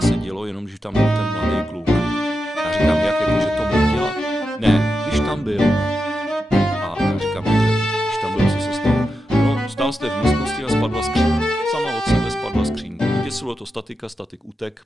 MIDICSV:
0, 0, Header, 1, 6, 480
1, 0, Start_track
1, 0, Key_signature, -2, "minor"
1, 0, Tempo, 463320
1, 17, Time_signature, 4, 2, 24, 8
1, 15232, End_track
2, 0, Start_track
2, 0, Title_t, "Bandoneon"
2, 0, Program_c, 0, 23
2, 999, Note_on_c, 0, 75, 83
2, 1007, Note_on_c, 0, 63, 64
2, 1667, Note_off_c, 0, 75, 0
2, 1671, Note_off_c, 0, 63, 0
2, 1961, Note_on_c, 0, 62, 68
2, 1961, Note_on_c, 0, 74, 85
2, 2629, Note_off_c, 0, 62, 0
2, 2657, Note_on_c, 0, 75, 100
2, 2667, Note_on_c, 0, 63, 74
2, 2691, Note_off_c, 0, 74, 0
2, 3823, Note_off_c, 0, 63, 0
2, 3865, Note_on_c, 0, 81, 98
2, 3869, Note_on_c, 0, 69, 76
2, 3896, Note_off_c, 0, 75, 0
2, 4088, Note_off_c, 0, 69, 0
2, 4109, Note_on_c, 0, 66, 73
2, 4110, Note_off_c, 0, 81, 0
2, 4116, Note_on_c, 0, 78, 91
2, 4329, Note_off_c, 0, 66, 0
2, 4332, Note_off_c, 0, 78, 0
2, 4366, Note_on_c, 0, 74, 88
2, 4372, Note_on_c, 0, 62, 67
2, 4581, Note_off_c, 0, 62, 0
2, 4600, Note_off_c, 0, 74, 0
2, 4612, Note_on_c, 0, 60, 61
2, 4616, Note_on_c, 0, 72, 80
2, 4713, Note_off_c, 0, 60, 0
2, 4716, Note_off_c, 0, 72, 0
2, 4843, Note_on_c, 0, 62, 63
2, 4845, Note_on_c, 0, 74, 80
2, 5517, Note_off_c, 0, 62, 0
2, 5518, Note_off_c, 0, 74, 0
2, 5803, Note_on_c, 0, 74, 80
2, 5808, Note_on_c, 0, 62, 65
2, 6479, Note_off_c, 0, 62, 0
2, 6512, Note_on_c, 0, 75, 75
2, 6525, Note_on_c, 0, 63, 60
2, 6539, Note_off_c, 0, 74, 0
2, 6620, Note_off_c, 0, 75, 0
2, 6630, Note_off_c, 0, 63, 0
2, 6750, Note_on_c, 0, 77, 89
2, 6777, Note_on_c, 0, 65, 71
2, 6975, Note_off_c, 0, 77, 0
2, 6989, Note_off_c, 0, 65, 0
2, 6991, Note_on_c, 0, 75, 74
2, 7017, Note_on_c, 0, 63, 64
2, 7099, Note_off_c, 0, 75, 0
2, 7119, Note_off_c, 0, 63, 0
2, 7233, Note_on_c, 0, 79, 92
2, 7260, Note_on_c, 0, 67, 69
2, 7341, Note_off_c, 0, 79, 0
2, 7362, Note_off_c, 0, 67, 0
2, 7467, Note_on_c, 0, 82, 88
2, 7498, Note_on_c, 0, 70, 69
2, 7576, Note_off_c, 0, 82, 0
2, 7600, Note_off_c, 0, 70, 0
2, 7720, Note_on_c, 0, 81, 95
2, 7748, Note_on_c, 0, 69, 80
2, 8633, Note_off_c, 0, 81, 0
2, 8648, Note_off_c, 0, 69, 0
2, 8690, Note_on_c, 0, 74, 81
2, 8707, Note_on_c, 0, 62, 64
2, 9357, Note_off_c, 0, 74, 0
2, 9366, Note_off_c, 0, 62, 0
2, 9663, Note_on_c, 0, 61, 64
2, 9670, Note_on_c, 0, 73, 84
2, 9870, Note_off_c, 0, 61, 0
2, 9895, Note_off_c, 0, 73, 0
2, 9901, Note_on_c, 0, 59, 59
2, 9905, Note_on_c, 0, 71, 75
2, 10002, Note_off_c, 0, 59, 0
2, 10004, Note_off_c, 0, 71, 0
2, 10129, Note_on_c, 0, 73, 82
2, 10134, Note_on_c, 0, 61, 63
2, 10231, Note_off_c, 0, 73, 0
2, 10236, Note_off_c, 0, 61, 0
2, 10367, Note_on_c, 0, 62, 58
2, 10369, Note_on_c, 0, 74, 81
2, 10580, Note_off_c, 0, 62, 0
2, 10581, Note_off_c, 0, 74, 0
2, 10615, Note_on_c, 0, 78, 94
2, 10625, Note_on_c, 0, 66, 75
2, 10824, Note_off_c, 0, 78, 0
2, 10829, Note_off_c, 0, 66, 0
2, 10857, Note_on_c, 0, 79, 90
2, 10868, Note_on_c, 0, 67, 70
2, 10957, Note_off_c, 0, 79, 0
2, 10966, Note_off_c, 0, 67, 0
2, 11096, Note_on_c, 0, 69, 76
2, 11097, Note_on_c, 0, 81, 93
2, 11196, Note_off_c, 0, 69, 0
2, 11197, Note_off_c, 0, 81, 0
2, 11326, Note_on_c, 0, 78, 90
2, 11333, Note_on_c, 0, 66, 69
2, 11541, Note_off_c, 0, 66, 0
2, 11560, Note_off_c, 0, 78, 0
2, 11572, Note_on_c, 0, 79, 92
2, 11579, Note_on_c, 0, 67, 76
2, 11780, Note_off_c, 0, 79, 0
2, 11783, Note_off_c, 0, 67, 0
2, 11814, Note_on_c, 0, 81, 99
2, 11821, Note_on_c, 0, 69, 70
2, 12024, Note_off_c, 0, 69, 0
2, 12043, Note_off_c, 0, 81, 0
2, 12067, Note_on_c, 0, 82, 98
2, 12076, Note_on_c, 0, 70, 79
2, 12267, Note_off_c, 0, 82, 0
2, 12272, Note_off_c, 0, 70, 0
2, 12290, Note_on_c, 0, 79, 87
2, 12296, Note_on_c, 0, 67, 69
2, 12954, Note_off_c, 0, 79, 0
2, 12958, Note_off_c, 0, 67, 0
2, 13471, Note_on_c, 0, 79, 71
2, 13691, Note_off_c, 0, 79, 0
2, 15232, End_track
3, 0, Start_track
3, 0, Title_t, "Violin"
3, 0, Program_c, 1, 40
3, 996, Note_on_c, 1, 63, 69
3, 1666, Note_off_c, 1, 63, 0
3, 1938, Note_on_c, 1, 62, 71
3, 2617, Note_off_c, 1, 62, 0
3, 2649, Note_on_c, 1, 63, 80
3, 3814, Note_off_c, 1, 63, 0
3, 3859, Note_on_c, 1, 69, 87
3, 4083, Note_off_c, 1, 69, 0
3, 4100, Note_on_c, 1, 66, 81
3, 4324, Note_off_c, 1, 66, 0
3, 4333, Note_on_c, 1, 62, 71
3, 4560, Note_off_c, 1, 62, 0
3, 4571, Note_on_c, 1, 60, 66
3, 4682, Note_off_c, 1, 60, 0
3, 4818, Note_on_c, 1, 62, 68
3, 5504, Note_off_c, 1, 62, 0
3, 5779, Note_on_c, 1, 62, 72
3, 6464, Note_off_c, 1, 62, 0
3, 6497, Note_on_c, 1, 63, 65
3, 6608, Note_off_c, 1, 63, 0
3, 6749, Note_on_c, 1, 65, 76
3, 6955, Note_off_c, 1, 65, 0
3, 6961, Note_on_c, 1, 63, 70
3, 7076, Note_off_c, 1, 63, 0
3, 7196, Note_on_c, 1, 67, 76
3, 7312, Note_off_c, 1, 67, 0
3, 7443, Note_on_c, 1, 70, 78
3, 7557, Note_off_c, 1, 70, 0
3, 7685, Note_on_c, 1, 69, 88
3, 8616, Note_off_c, 1, 69, 0
3, 8670, Note_on_c, 1, 62, 64
3, 9348, Note_off_c, 1, 62, 0
3, 9638, Note_on_c, 1, 61, 70
3, 9857, Note_off_c, 1, 61, 0
3, 9894, Note_on_c, 1, 59, 65
3, 9996, Note_off_c, 1, 59, 0
3, 10129, Note_on_c, 1, 61, 65
3, 10231, Note_off_c, 1, 61, 0
3, 10363, Note_on_c, 1, 62, 69
3, 10578, Note_off_c, 1, 62, 0
3, 10596, Note_on_c, 1, 66, 80
3, 10814, Note_off_c, 1, 66, 0
3, 10824, Note_on_c, 1, 67, 77
3, 10932, Note_off_c, 1, 67, 0
3, 11058, Note_on_c, 1, 69, 78
3, 11167, Note_off_c, 1, 69, 0
3, 11294, Note_on_c, 1, 66, 78
3, 11520, Note_off_c, 1, 66, 0
3, 11557, Note_on_c, 1, 67, 80
3, 11772, Note_off_c, 1, 67, 0
3, 11803, Note_on_c, 1, 69, 80
3, 12014, Note_off_c, 1, 69, 0
3, 12019, Note_on_c, 1, 70, 81
3, 12241, Note_off_c, 1, 70, 0
3, 12275, Note_on_c, 1, 67, 74
3, 12947, Note_off_c, 1, 67, 0
3, 13476, Note_on_c, 1, 67, 65
3, 13694, Note_off_c, 1, 67, 0
3, 15232, End_track
4, 0, Start_track
4, 0, Title_t, "String section"
4, 0, Program_c, 2, 48
4, 21, Note_on_c, 2, 58, 74
4, 21, Note_on_c, 2, 62, 64
4, 22, Note_on_c, 2, 67, 81
4, 221, Note_off_c, 2, 58, 0
4, 221, Note_off_c, 2, 62, 0
4, 221, Note_off_c, 2, 67, 0
4, 979, Note_on_c, 2, 57, 68
4, 979, Note_on_c, 2, 67, 81
4, 981, Note_on_c, 2, 60, 64
4, 1180, Note_off_c, 2, 57, 0
4, 1180, Note_off_c, 2, 67, 0
4, 1181, Note_off_c, 2, 60, 0
4, 1453, Note_on_c, 2, 57, 50
4, 1453, Note_on_c, 2, 60, 46
4, 1457, Note_on_c, 2, 67, 57
4, 1657, Note_off_c, 2, 57, 0
4, 1657, Note_off_c, 2, 60, 0
4, 1659, Note_off_c, 2, 67, 0
4, 1931, Note_on_c, 2, 58, 81
4, 1934, Note_on_c, 2, 62, 69
4, 1936, Note_on_c, 2, 67, 85
4, 2137, Note_off_c, 2, 58, 0
4, 2138, Note_off_c, 2, 62, 0
4, 2139, Note_off_c, 2, 67, 0
4, 2896, Note_on_c, 2, 62, 75
4, 2901, Note_on_c, 2, 63, 68
4, 2901, Note_on_c, 2, 67, 79
4, 3099, Note_off_c, 2, 62, 0
4, 3102, Note_off_c, 2, 63, 0
4, 3102, Note_off_c, 2, 67, 0
4, 3374, Note_on_c, 2, 62, 50
4, 3377, Note_on_c, 2, 63, 49
4, 3379, Note_on_c, 2, 67, 56
4, 3579, Note_off_c, 2, 62, 0
4, 3581, Note_off_c, 2, 63, 0
4, 3581, Note_off_c, 2, 67, 0
4, 3847, Note_on_c, 2, 62, 71
4, 3849, Note_on_c, 2, 57, 72
4, 3852, Note_on_c, 2, 66, 80
4, 4056, Note_off_c, 2, 62, 0
4, 4057, Note_off_c, 2, 57, 0
4, 4058, Note_off_c, 2, 66, 0
4, 4808, Note_on_c, 2, 57, 69
4, 4811, Note_on_c, 2, 62, 60
4, 4811, Note_on_c, 2, 66, 72
4, 5018, Note_off_c, 2, 57, 0
4, 5019, Note_off_c, 2, 62, 0
4, 5019, Note_off_c, 2, 66, 0
4, 5300, Note_on_c, 2, 57, 49
4, 5300, Note_on_c, 2, 62, 43
4, 5304, Note_on_c, 2, 66, 53
4, 5506, Note_off_c, 2, 57, 0
4, 5506, Note_off_c, 2, 62, 0
4, 5508, Note_off_c, 2, 66, 0
4, 5785, Note_on_c, 2, 58, 70
4, 5787, Note_on_c, 2, 67, 77
4, 5788, Note_on_c, 2, 65, 68
4, 5989, Note_off_c, 2, 58, 0
4, 5990, Note_off_c, 2, 67, 0
4, 5991, Note_off_c, 2, 65, 0
4, 6750, Note_on_c, 2, 60, 70
4, 6752, Note_on_c, 2, 62, 64
4, 6756, Note_on_c, 2, 63, 75
4, 6953, Note_off_c, 2, 60, 0
4, 6954, Note_off_c, 2, 62, 0
4, 6956, Note_off_c, 2, 63, 0
4, 7236, Note_on_c, 2, 60, 49
4, 7236, Note_on_c, 2, 62, 45
4, 7237, Note_on_c, 2, 63, 51
4, 7435, Note_off_c, 2, 60, 0
4, 7436, Note_off_c, 2, 62, 0
4, 7436, Note_off_c, 2, 63, 0
4, 7714, Note_on_c, 2, 57, 73
4, 7718, Note_on_c, 2, 61, 67
4, 7724, Note_on_c, 2, 67, 85
4, 7915, Note_off_c, 2, 57, 0
4, 7917, Note_off_c, 2, 61, 0
4, 7920, Note_off_c, 2, 67, 0
4, 8677, Note_on_c, 2, 59, 69
4, 8681, Note_on_c, 2, 62, 63
4, 8685, Note_on_c, 2, 67, 77
4, 8875, Note_off_c, 2, 59, 0
4, 8877, Note_off_c, 2, 62, 0
4, 8879, Note_off_c, 2, 67, 0
4, 9158, Note_on_c, 2, 59, 52
4, 9162, Note_on_c, 2, 62, 45
4, 9165, Note_on_c, 2, 67, 56
4, 9355, Note_off_c, 2, 59, 0
4, 9357, Note_off_c, 2, 62, 0
4, 9359, Note_off_c, 2, 67, 0
4, 9631, Note_on_c, 2, 57, 75
4, 9632, Note_on_c, 2, 67, 81
4, 9633, Note_on_c, 2, 61, 69
4, 9831, Note_off_c, 2, 57, 0
4, 9831, Note_off_c, 2, 67, 0
4, 9832, Note_off_c, 2, 61, 0
4, 10587, Note_on_c, 2, 57, 70
4, 10588, Note_on_c, 2, 62, 64
4, 10591, Note_on_c, 2, 66, 79
4, 10787, Note_off_c, 2, 57, 0
4, 10788, Note_off_c, 2, 62, 0
4, 10789, Note_off_c, 2, 66, 0
4, 11068, Note_on_c, 2, 57, 50
4, 11071, Note_on_c, 2, 62, 47
4, 11072, Note_on_c, 2, 66, 55
4, 11267, Note_off_c, 2, 57, 0
4, 11268, Note_off_c, 2, 62, 0
4, 11269, Note_off_c, 2, 66, 0
4, 11542, Note_on_c, 2, 60, 76
4, 11546, Note_on_c, 2, 63, 73
4, 11548, Note_on_c, 2, 67, 84
4, 11742, Note_off_c, 2, 60, 0
4, 11744, Note_off_c, 2, 63, 0
4, 11745, Note_off_c, 2, 67, 0
4, 12502, Note_on_c, 2, 60, 64
4, 12504, Note_on_c, 2, 67, 79
4, 12507, Note_on_c, 2, 63, 62
4, 12702, Note_off_c, 2, 60, 0
4, 12703, Note_off_c, 2, 67, 0
4, 12705, Note_off_c, 2, 63, 0
4, 12986, Note_on_c, 2, 60, 48
4, 12988, Note_on_c, 2, 62, 45
4, 12988, Note_on_c, 2, 66, 54
4, 13186, Note_off_c, 2, 60, 0
4, 13187, Note_off_c, 2, 62, 0
4, 13187, Note_off_c, 2, 66, 0
4, 13464, Note_on_c, 2, 62, 47
4, 13467, Note_on_c, 2, 67, 55
4, 13468, Note_on_c, 2, 59, 52
4, 13665, Note_off_c, 2, 62, 0
4, 13667, Note_off_c, 2, 59, 0
4, 13667, Note_off_c, 2, 67, 0
4, 15232, End_track
5, 0, Start_track
5, 0, Title_t, "Nylon-string guitar"
5, 0, Program_c, 3, 24
5, 13, Note_on_c, 3, 50, 83
5, 22, Note_on_c, 3, 55, 80
5, 28, Note_on_c, 3, 62, 86
5, 33, Note_on_c, 3, 67, 88
5, 108, Note_off_c, 3, 50, 0
5, 113, Note_off_c, 3, 55, 0
5, 116, Note_off_c, 3, 62, 0
5, 118, Note_off_c, 3, 67, 0
5, 980, Note_on_c, 3, 51, 82
5, 986, Note_on_c, 3, 55, 84
5, 993, Note_on_c, 3, 67, 100
5, 996, Note_on_c, 3, 60, 84
5, 1072, Note_off_c, 3, 51, 0
5, 1075, Note_off_c, 3, 55, 0
5, 1078, Note_off_c, 3, 67, 0
5, 1080, Note_off_c, 3, 60, 0
5, 1465, Note_on_c, 3, 51, 62
5, 1470, Note_on_c, 3, 55, 68
5, 1473, Note_on_c, 3, 60, 66
5, 1476, Note_on_c, 3, 67, 69
5, 1637, Note_off_c, 3, 51, 0
5, 1639, Note_off_c, 3, 55, 0
5, 1641, Note_off_c, 3, 60, 0
5, 1642, Note_off_c, 3, 67, 0
5, 1934, Note_on_c, 3, 50, 83
5, 1944, Note_on_c, 3, 55, 92
5, 1945, Note_on_c, 3, 62, 93
5, 1949, Note_on_c, 3, 65, 98
5, 2029, Note_off_c, 3, 50, 0
5, 2034, Note_off_c, 3, 55, 0
5, 2035, Note_off_c, 3, 62, 0
5, 2036, Note_off_c, 3, 65, 0
5, 2889, Note_on_c, 3, 51, 79
5, 2895, Note_on_c, 3, 62, 99
5, 2896, Note_on_c, 3, 55, 85
5, 2900, Note_on_c, 3, 67, 99
5, 2987, Note_off_c, 3, 51, 0
5, 2990, Note_off_c, 3, 55, 0
5, 2990, Note_off_c, 3, 62, 0
5, 2993, Note_off_c, 3, 67, 0
5, 3373, Note_on_c, 3, 51, 64
5, 3379, Note_on_c, 3, 55, 67
5, 3387, Note_on_c, 3, 62, 70
5, 3392, Note_on_c, 3, 67, 74
5, 3552, Note_off_c, 3, 51, 0
5, 3555, Note_off_c, 3, 55, 0
5, 3559, Note_off_c, 3, 62, 0
5, 3561, Note_off_c, 3, 67, 0
5, 3848, Note_on_c, 3, 50, 83
5, 3849, Note_on_c, 3, 57, 84
5, 3857, Note_on_c, 3, 62, 85
5, 3861, Note_on_c, 3, 66, 96
5, 3948, Note_off_c, 3, 50, 0
5, 3948, Note_off_c, 3, 57, 0
5, 3952, Note_off_c, 3, 62, 0
5, 3954, Note_off_c, 3, 66, 0
5, 4817, Note_on_c, 3, 50, 86
5, 4823, Note_on_c, 3, 57, 89
5, 4830, Note_on_c, 3, 62, 94
5, 4831, Note_on_c, 3, 66, 98
5, 4913, Note_off_c, 3, 50, 0
5, 4916, Note_off_c, 3, 57, 0
5, 4919, Note_off_c, 3, 62, 0
5, 4920, Note_off_c, 3, 66, 0
5, 5299, Note_on_c, 3, 50, 63
5, 5304, Note_on_c, 3, 57, 62
5, 5312, Note_on_c, 3, 62, 62
5, 5315, Note_on_c, 3, 66, 72
5, 5479, Note_off_c, 3, 50, 0
5, 5482, Note_off_c, 3, 57, 0
5, 5486, Note_off_c, 3, 62, 0
5, 5487, Note_off_c, 3, 66, 0
5, 5781, Note_on_c, 3, 50, 81
5, 5787, Note_on_c, 3, 53, 78
5, 5787, Note_on_c, 3, 58, 82
5, 5790, Note_on_c, 3, 67, 90
5, 5792, Note_on_c, 3, 62, 80
5, 5878, Note_off_c, 3, 50, 0
5, 5881, Note_off_c, 3, 53, 0
5, 5881, Note_off_c, 3, 58, 0
5, 5883, Note_off_c, 3, 67, 0
5, 5884, Note_off_c, 3, 62, 0
5, 6751, Note_on_c, 3, 51, 89
5, 6751, Note_on_c, 3, 55, 86
5, 6754, Note_on_c, 3, 60, 92
5, 6758, Note_on_c, 3, 62, 86
5, 6760, Note_on_c, 3, 67, 90
5, 6844, Note_off_c, 3, 51, 0
5, 6845, Note_off_c, 3, 55, 0
5, 6846, Note_off_c, 3, 60, 0
5, 6848, Note_off_c, 3, 62, 0
5, 6849, Note_off_c, 3, 67, 0
5, 7238, Note_on_c, 3, 51, 66
5, 7242, Note_on_c, 3, 55, 67
5, 7245, Note_on_c, 3, 60, 68
5, 7245, Note_on_c, 3, 62, 65
5, 7252, Note_on_c, 3, 67, 71
5, 7411, Note_off_c, 3, 51, 0
5, 7412, Note_off_c, 3, 55, 0
5, 7414, Note_off_c, 3, 60, 0
5, 7414, Note_off_c, 3, 62, 0
5, 7417, Note_off_c, 3, 67, 0
5, 7720, Note_on_c, 3, 52, 78
5, 7725, Note_on_c, 3, 55, 81
5, 7729, Note_on_c, 3, 61, 86
5, 7731, Note_on_c, 3, 64, 89
5, 7809, Note_off_c, 3, 52, 0
5, 7812, Note_off_c, 3, 55, 0
5, 7814, Note_off_c, 3, 61, 0
5, 7815, Note_off_c, 3, 64, 0
5, 8684, Note_on_c, 3, 47, 87
5, 8688, Note_on_c, 3, 50, 88
5, 8692, Note_on_c, 3, 55, 91
5, 8694, Note_on_c, 3, 59, 92
5, 8696, Note_on_c, 3, 67, 89
5, 8770, Note_off_c, 3, 47, 0
5, 8772, Note_off_c, 3, 50, 0
5, 8774, Note_off_c, 3, 55, 0
5, 8775, Note_off_c, 3, 59, 0
5, 8776, Note_off_c, 3, 67, 0
5, 9157, Note_on_c, 3, 47, 70
5, 9160, Note_on_c, 3, 50, 65
5, 9163, Note_on_c, 3, 55, 75
5, 9165, Note_on_c, 3, 59, 68
5, 9169, Note_on_c, 3, 67, 79
5, 9329, Note_off_c, 3, 47, 0
5, 9330, Note_off_c, 3, 50, 0
5, 9332, Note_off_c, 3, 55, 0
5, 9333, Note_off_c, 3, 59, 0
5, 9334, Note_off_c, 3, 67, 0
5, 9640, Note_on_c, 3, 52, 77
5, 9647, Note_on_c, 3, 55, 78
5, 9651, Note_on_c, 3, 61, 92
5, 9655, Note_on_c, 3, 64, 86
5, 9727, Note_off_c, 3, 52, 0
5, 9731, Note_off_c, 3, 55, 0
5, 9733, Note_off_c, 3, 61, 0
5, 9735, Note_off_c, 3, 64, 0
5, 10596, Note_on_c, 3, 50, 92
5, 10603, Note_on_c, 3, 57, 85
5, 10610, Note_on_c, 3, 62, 91
5, 10613, Note_on_c, 3, 66, 101
5, 10683, Note_off_c, 3, 50, 0
5, 10687, Note_off_c, 3, 57, 0
5, 10690, Note_off_c, 3, 62, 0
5, 10692, Note_off_c, 3, 66, 0
5, 11071, Note_on_c, 3, 50, 61
5, 11078, Note_on_c, 3, 57, 64
5, 11079, Note_on_c, 3, 62, 73
5, 11085, Note_on_c, 3, 66, 78
5, 11242, Note_off_c, 3, 50, 0
5, 11246, Note_off_c, 3, 57, 0
5, 11246, Note_off_c, 3, 62, 0
5, 11249, Note_off_c, 3, 66, 0
5, 11547, Note_on_c, 3, 51, 85
5, 11554, Note_on_c, 3, 55, 77
5, 11556, Note_on_c, 3, 60, 87
5, 11560, Note_on_c, 3, 67, 90
5, 11636, Note_off_c, 3, 51, 0
5, 11640, Note_off_c, 3, 55, 0
5, 11641, Note_off_c, 3, 60, 0
5, 11643, Note_off_c, 3, 67, 0
5, 12505, Note_on_c, 3, 51, 83
5, 12510, Note_on_c, 3, 55, 88
5, 12514, Note_on_c, 3, 60, 93
5, 12518, Note_on_c, 3, 67, 90
5, 12595, Note_off_c, 3, 51, 0
5, 12597, Note_off_c, 3, 55, 0
5, 12599, Note_off_c, 3, 60, 0
5, 12601, Note_off_c, 3, 67, 0
5, 12988, Note_on_c, 3, 50, 63
5, 12990, Note_on_c, 3, 57, 60
5, 12992, Note_on_c, 3, 60, 64
5, 13000, Note_on_c, 3, 66, 74
5, 13161, Note_off_c, 3, 50, 0
5, 13162, Note_off_c, 3, 57, 0
5, 13163, Note_off_c, 3, 60, 0
5, 13167, Note_off_c, 3, 66, 0
5, 13460, Note_on_c, 3, 43, 76
5, 13462, Note_on_c, 3, 47, 69
5, 13474, Note_on_c, 3, 50, 76
5, 13475, Note_on_c, 3, 55, 83
5, 13480, Note_on_c, 3, 59, 85
5, 13486, Note_on_c, 3, 67, 82
5, 13654, Note_off_c, 3, 43, 0
5, 13655, Note_off_c, 3, 47, 0
5, 13661, Note_off_c, 3, 50, 0
5, 13662, Note_off_c, 3, 55, 0
5, 13664, Note_off_c, 3, 59, 0
5, 13667, Note_off_c, 3, 67, 0
5, 15232, End_track
6, 0, Start_track
6, 0, Title_t, "Double bass"
6, 0, Program_c, 4, 43
6, 13, Note_on_c, 4, 34, 87
6, 217, Note_off_c, 4, 34, 0
6, 977, Note_on_c, 4, 33, 91
6, 1179, Note_off_c, 4, 33, 0
6, 1469, Note_on_c, 4, 39, 64
6, 1665, Note_off_c, 4, 39, 0
6, 1942, Note_on_c, 4, 34, 92
6, 2142, Note_off_c, 4, 34, 0
6, 2897, Note_on_c, 4, 39, 89
6, 3100, Note_off_c, 4, 39, 0
6, 3387, Note_on_c, 4, 34, 63
6, 3585, Note_off_c, 4, 34, 0
6, 3622, Note_on_c, 4, 36, 55
6, 3847, Note_off_c, 4, 36, 0
6, 3853, Note_on_c, 4, 38, 94
6, 4059, Note_off_c, 4, 38, 0
6, 4816, Note_on_c, 4, 33, 90
6, 5022, Note_off_c, 4, 33, 0
6, 5297, Note_on_c, 4, 38, 63
6, 5505, Note_off_c, 4, 38, 0
6, 5541, Note_on_c, 4, 29, 53
6, 5773, Note_off_c, 4, 29, 0
6, 5779, Note_on_c, 4, 31, 89
6, 5987, Note_off_c, 4, 31, 0
6, 6750, Note_on_c, 4, 31, 82
6, 6953, Note_off_c, 4, 31, 0
6, 7238, Note_on_c, 4, 31, 60
6, 7436, Note_off_c, 4, 31, 0
6, 7483, Note_on_c, 4, 31, 52
6, 7718, Note_off_c, 4, 31, 0
6, 7725, Note_on_c, 4, 33, 87
6, 7920, Note_off_c, 4, 33, 0
6, 8680, Note_on_c, 4, 31, 86
6, 8877, Note_off_c, 4, 31, 0
6, 9160, Note_on_c, 4, 38, 63
6, 9356, Note_off_c, 4, 38, 0
6, 9641, Note_on_c, 4, 33, 94
6, 9836, Note_off_c, 4, 33, 0
6, 10597, Note_on_c, 4, 38, 90
6, 10792, Note_off_c, 4, 38, 0
6, 11068, Note_on_c, 4, 33, 62
6, 11267, Note_off_c, 4, 33, 0
6, 11306, Note_on_c, 4, 37, 56
6, 11536, Note_off_c, 4, 37, 0
6, 11542, Note_on_c, 4, 39, 94
6, 11742, Note_off_c, 4, 39, 0
6, 12507, Note_on_c, 4, 34, 85
6, 12704, Note_off_c, 4, 34, 0
6, 12985, Note_on_c, 4, 38, 60
6, 13185, Note_off_c, 4, 38, 0
6, 13475, Note_on_c, 4, 31, 54
6, 13671, Note_off_c, 4, 31, 0
6, 15232, End_track
0, 0, End_of_file